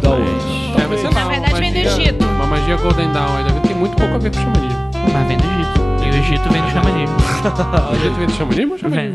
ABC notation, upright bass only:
X:1
M:4/4
L:1/16
Q:"Swing 16ths" 1/4=84
K:Cphr
V:1 name="Upright bass" clef=bass
=D,,4 B,,,2 A,,,2 G,,,4 F,,,4 | C,,4 B,,,2 C,,2 C,,4 E,,,4 | _G,,,4 D,,2 B,,,2 C,,3 z G,,,4 |]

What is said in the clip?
da mas- outra. É, Talvez. sei lá, Na verdade, vem do magia- Egito. Uma magia Golden Dawn aí, Davi, tem muito pouco a ver com o xamanismo. Mas vem do Egito. Vem e do o Egito, Egito vem é do xamanismo. O Egito vem do xamanismo ou o xamanismo Vem.